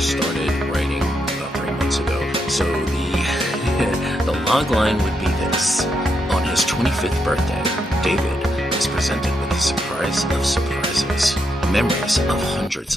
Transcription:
Already playing: G#3 C#4 F4 G#4 F5 C#6
0.08 C#3, closed hi-hat
0.21 muted clean electric guitar stroke, snare, closed hi-hat, tambourine
0.35 C#2
0.48 C#3 G#3, kick, closed hi-hat, tambourine
0.61 G#3
0.73 C#2 C#3 G#3, kick, closed hi-hat, tambourine
0.78 C#4
1.01 C#2 F3, kick, closed hi-hat, tambourine
1.14 F3 C#4 G#4
1.27 C#3, muted clean electric guitar stroke, snare, closed hi-hat, tambourine
1.54 C#2 F3 G#3 C#4 G#4, closed hi-hat
1.68 C2 G#3
1.80 C#2 C#3 G#3 C#4 F4 G#4 C6, kick, closed hi-hat, tambourine
1.94 muted clean electric guitar stroke
2.07 G#3 A#3 C#4, kick, closed hi-hat, tambourine
2.21 C#3
2.34 muted clean electric guitar stroke, snare, closed hi-hat, tambourine
2.47 C#2
2.60 C#3 G#3, kick, closed hi-hat, tambourine
2.74 G#3, closed hi-hat
2.86 C#2 C#3 G#3 C#4, kick, closed hi-hat, tambourine
3.14 C#2 F3, kick, closed hi-hat, tambourine
3.27 F3 C#4 G#4
3.40 C#3 C#4 F4 A#4, snare, closed hi-hat, tambourine
3.54 G#3
3.65 F#1 F#3 A#3 C#4 F#4 G#4 A#4 C#5 F#5 A#5, muted clean electric guitar stroke, kick, closed hi-hat, tambourine
3.71 F#3
3.80 F1 A#3
3.93 F#1 F#3, closed hi-hat, tambourine
4.07 muted clean electric guitar stroke
4.20 A#3, kick, closed hi-hat, tambourine
4.33 F#2, closed hi-hat
4.46 muted clean electric guitar stroke, snare, closed hi-hat, tambourine
4.60 F#1
4.73 F#2 G#3, kick, closed hi-hat, tambourine
4.86 G#3, closed hi-hat
4.99 F#1 F#3 C#4 F#4, kick, closed hi-hat, tambourine
5.26 F#1 F#3, kick, closed hi-hat, tambourine
5.39 F#3 C#4 A#4
5.52 F#2, muted clean electric guitar stroke, snare, closed hi-hat, tambourine
5.78 G#1 F#3 G#3 A#3 C#4 F#4 G#4 A#4 C#5, closed hi-hat, tambourine
5.82 C#4
5.92 F1 G#3
6.04 F#1 F#3 C#4, kick, closed hi-hat, tambourine
6.10 F#4
6.19 muted clean electric guitar stroke
6.32 A#3, kick, closed hi-hat, tambourine
6.46 F#2, closed hi-hat
6.59 muted clean electric guitar stroke, snare, closed hi-hat, tambourine
6.72 F#1
6.85 F#2 G#3, kick, closed hi-hat, tambourine
6.99 G#3, closed hi-hat
7.11 F#1 F#3 C#4 F#4, kick, closed hi-hat, tambourine
7.38 F#1 F#3, kick, closed hi-hat, tambourine
7.52 F#3 C#4 A#4
7.65 F#2, snare, closed hi-hat, tambourine
7.78 G#3
7.91 G#1 F#3 C#4 F#4 A#4, muted clean electric guitar stroke, kick, open hi-hat, tambourine
8.05 C2 A#3
8.17 C#2 C#3 G#3 C#4 F4 G#4 C#5 F5 C#6, kick, closed hi-hat
8.22 C#4
8.31 muted clean electric guitar stroke
8.45 A#3, kick, closed hi-hat, tambourine
8.58 C#3
8.71 muted clean electric guitar stroke, snare, closed hi-hat, tambourine
8.84 C#2
8.98 C#3 G#3, kick, closed hi-hat, tambourine
9.11 G#3, closed hi-hat
9.24 C#2 C#3 G#3 C#4, kick, closed hi-hat, tambourine
9.51 C#2 F3, kick, closed hi-hat, tambourine
9.64 F3 C#4 G#4
9.77 C#3, muted clean electric guitar stroke, snare, closed hi-hat, tambourine
10.03 C#2 F3 G#3 C#4 G#4, closed hi-hat, tambourine
10.17 C2 G#3
10.29 C#2 C#3 G#3 C#4 F4 G#4 C#5 D#6, kick, closed hi-hat, tambourine
10.44 muted clean electric guitar stroke
10.56 G#3 A#3 C#4, kick, closed hi-hat, tambourine
10.70 C#3
10.83 muted clean electric guitar stroke, snare, closed hi-hat, tambourine
10.97 C#2
11.10 C#3 G#3, kick, closed hi-hat, tambourine
11.23 G#3, closed hi-hat
11.36 C#2 C#3 G#3 C#4, kick, closed hi-hat, tambourine
11.63 C#2 F3, kick, closed hi-hat, tambourine
11.76 F3 C#4 G#4
11.89 C#3 F4 G#4 D#5, snare, closed hi-hat, tambourine
12.03 G#3
12.15 F#1 C#3 F#3 A#3 C#4 F#4 G#4 C#5 F#5 A#5, muted clean electric guitar stroke, kick, closed hi-hat, tambourine
12.29 F1 A#3
12.42 F#1 F#3, closed hi-hat, tambourine
12.56 muted clean electric guitar stroke

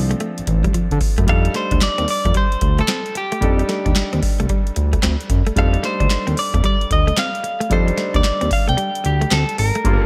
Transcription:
Already playing: C2 F3 C4 D4 A4
0.11 A3, closed hi-hat
0.20 A3, closed hi-hat
0.38 A1, closed hi-hat
0.47 A1, muted clean electric guitar stroke, kick, closed hi-hat
0.64 G3, kick, closed hi-hat
0.74 F3, kick, closed hi-hat
0.91 D3, kick, closed hi-hat
1.01 muted clean electric guitar stroke, kick, open hi-hat
1.18 F#2 A3, kick, closed hi-hat
1.27 F2 G3 D4 D#4 A4 F5, kick, closed hi-hat
1.45 muted clean electric guitar stroke, closed hi-hat
1.54 A3 C5, snare, closed hi-hat
1.71 D2 D4, kick, closed hi-hat
1.81 D5, snare, clap, closed hi-hat
1.98 D#2 C4, closed hi-hat
2.08 D5, muted clean electric guitar stroke, open hi-hat
2.25 F2 A3, kick, closed hi-hat
2.34 G3 C5, kick, closed hi-hat
2.52 closed hi-hat
2.61 D2, muted clean electric guitar stroke, kick, closed hi-hat
2.78 A3 A4, closed hi-hat
2.88 C4, snare, clap, closed hi-hat
3.06 closed hi-hat
3.15 G4, muted clean electric guitar stroke, closed hi-hat
3.32 A3, closed hi-hat
3.41 F2 G3 D4 D#4 A4, kick, closed hi-hat
3.59 muted clean electric guitar stroke, closed hi-hat
3.69 A3, snare, closed hi-hat
3.86 D#2 D4, kick, closed hi-hat
3.95 snare, clap, closed hi-hat
4.13 D#2 C4, closed hi-hat
4.23 muted clean electric guitar stroke, kick, open hi-hat
4.40 C2 A3, closed hi-hat
4.49 G3, kick, closed hi-hat
4.67 closed hi-hat
4.76 D2, muted clean electric guitar stroke, closed hi-hat
4.93 A3, kick, closed hi-hat
5.03 D2 C4, snare, clap, closed hi-hat
5.21 closed hi-hat
5.30 F#2, muted clean electric guitar stroke, kick, closed hi-hat
5.47 A3, closed hi-hat
5.56 F2 G3 D4 D#4 A4 F5, kick, closed hi-hat
5.73 muted clean electric guitar stroke, closed hi-hat
5.83 A3 C5, snare, closed hi-hat
6.00 D2 D4, kick, closed hi-hat
6.10 snare, clap, closed hi-hat
6.27 D#2 C4, closed hi-hat
6.37 D5, muted clean electric guitar stroke, open hi-hat
6.54 F2 A3, kick, closed hi-hat
6.64 G3 D5, kick, closed hi-hat
6.81 closed hi-hat
6.91 D2 D#5, muted clean electric guitar stroke, kick, closed hi-hat
7.07 A3, closed hi-hat
7.17 C4 F5, snare, clap, closed hi-hat
7.35 closed hi-hat
7.44 muted clean electric guitar stroke, closed hi-hat
7.60 A3, closed hi-hat
7.70 F2 G3 D4 D#4 A4 C5, kick, closed hi-hat
7.88 muted clean electric guitar stroke, closed hi-hat
7.97 A3, snare, closed hi-hat
8.14 D#2 D4 D5, kick, closed hi-hat
8.24 snare, clap, closed hi-hat
8.41 D#2 C4, closed hi-hat
8.51 F5, muted clean electric guitar stroke, kick, open hi-hat
8.68 C2 A3 G5, closed hi-hat
8.77 G3, closed hi-hat
8.95 closed hi-hat
9.04 D2 G4, muted clean electric guitar stroke, closed hi-hat
9.21 A3, closed hi-hat
9.31 D2 C4 A4, snare, clap, closed hi-hat
9.49 closed hi-hat
9.58 G#1 A#4, muted clean electric guitar stroke, open hi-hat
9.75 A3, closed hi-hat
9.84 G1 G3 A#3 D4 F4 A4, kick, closed hi-hat
9.93 A#4
9.99 A4, muted clean electric guitar stroke

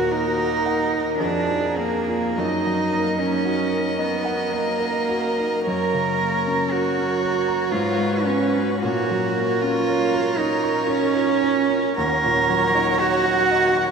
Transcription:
Already playing: D#2 A#2 A#3 F#4 A#4
0.11 A#3 D#4
0.38 A#4
0.66 F#5
0.93 A#4
1.19 F2 D4 G#4
1.48 F3
1.78 A#3
2.09 F4
2.38 F#2 D#4 A#4 D#5
2.66 F#3
2.93 A#3
3.19 C#4 D#4
3.45 F#4
3.71 A#4
3.98 B3 D#5
4.25 F#5
4.52 A#3 D#5
4.79 A#4
5.09 F#4
5.39 D#4
5.66 F#2 A#4 C#5
5.94 C#3
6.21 A#3
6.47 C#4
6.71 F#4 A#4
6.98 C#4
7.23 C#5
7.48 A#5
7.71 G#2 F4 B4
7.98 G#3
8.25 B3 C#4
8.55 C#4
8.82 A#2 F#4 A#4 C#5
9.11 F#3
9.36 A#3
9.62 C#4 F4
9.88 C#5
10.14 A#4
10.38 D#4 C#5
10.63 C#6
10.87 C#4 C#5
11.13 A#4
11.41 C#5
11.70 C#4
11.97 D#2 A#4 C#5 F#5
12.24 A#2
12.49 F#3
12.75 D#4
13.00 F#4 C#5
13.25 F#4
13.51 D#5
13.76 C#6

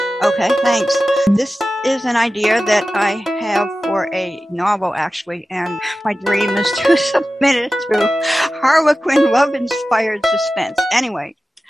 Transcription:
Already playing: B2 F#3 B4
0.23 C#5
0.50 C#5
0.57 C#5
0.65 C#5
0.72 C#5
0.80 C#5
0.88 C#5
0.94 C#5
1.00 C#5
1.08 C#5
1.16 C#5
1.61 A4
2.44 F#4
2.51 F#4
2.59 F#4
2.66 F#4
2.72 F#4
2.81 F#4
2.88 F#4
2.95 F#4
3.01 F#4
3.09 F#4
3.26 E4
3.55 F#4
3.83 E4
5.66 A4
6.26 B2 B4
6.34 B4
6.41 B4
6.48 B4
6.57 B4
6.65 B4
6.73 B4
6.77 E5
6.85 C#5
7.72 B4
7.94 F#5
7.98 E3 E5
9.16 C#5
9.71 B4
10.24 E5
10.78 F#5

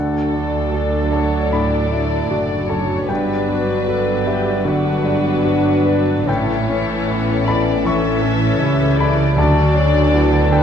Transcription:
Already playing: D2 F#3 A3 D4 F#4 A4 D5 F#5
0.33 D4
0.72 F#4 A4 D5
1.12 A4 C#5 F#5 A5
1.53 A2 D4 D5 B5
1.93 D4 E4
2.30 F#1 F#2 D4 F#4
2.69 C#4 A4 C#5 A5
3.09 G1 G2 F#3 B3 D4 G4 B4 D5 G5
3.48 D4 F#4
3.87 B3 F#4 A4
4.26 G4 B4 E5
4.65 D3 F#3 A3 D4 F#4 B4 D5 F#5
5.04 G3 D4
5.44 D4 F#4 F#5
5.86 B4 D5
6.27 A1 A2 E3 C#4 E4 A4 C#5 E5 G5
6.68 C#4
7.07 B3 E4
7.47 A4 D5 B5
7.85 E3 A3 C#4 A4 C#5 E5 C#6
8.23 C#4
8.60 C#2 C#3 E4 G4
8.98 A4 D5 B5
9.36 D2 D3 F#3 D4 F#4 A4 D5 A5
9.74 C#4 D4
10.13 B3 E4 F#4
10.51 D4 A4 B4 G5

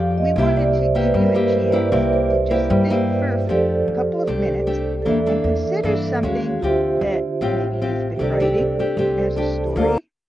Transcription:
Already playing: F2 F3 F4 G4 D5
0.00 F5
0.18 D#5
0.36 C2 C3 A#3 E4 G4 E5
0.57 D5
0.78 C5
0.95 A#3 E4 G4 B4
1.14 G2 G3 A#4
1.34 A#3 E4 G4 B4
1.56 C5
1.72 A#3 E4 G4 D5
1.92 C2 C3 A#3 E4 G4 E5
2.13 C5
2.50 A#3 E4 G4
2.70 G2 G3
2.90 A#3 E4 G4
3.45 F2 G4 A4
3.49 F3 A3 D4 G4 C5 D5
3.88 F2
4.27 C2 C3 A3 D4 G4
4.67 A3 D4 G4
5.02 E2 E3 A#3 D4 A4
5.06 D5 E5
5.26 A#3 D4 A4
5.44 E2
5.83 G2 E3 A#3 D4 A4
6.22 D#2 G#3 C#4 F#4 G#4 C#5 F5
6.60 D2 D3 C4 F4 G4 C5
6.64 G4 E5
7.01 D2
7.41 A1 A2 C4 F4 G4
7.82 C4 F4 G4
8.16 C2 A3 G4 A4
8.20 C3 D4 G4 C5 D5
8.40 A3 D4 G4
8.58 C2
8.79 A3 D4 G4
8.97 C2 C3 A3 D4 G4
9.15 G4 A4 C5 D5
9.36 A3 D4 G4 A5
9.73 D2 D3 A#3 D4 F4 A4
9.77 A#3 C5 D5

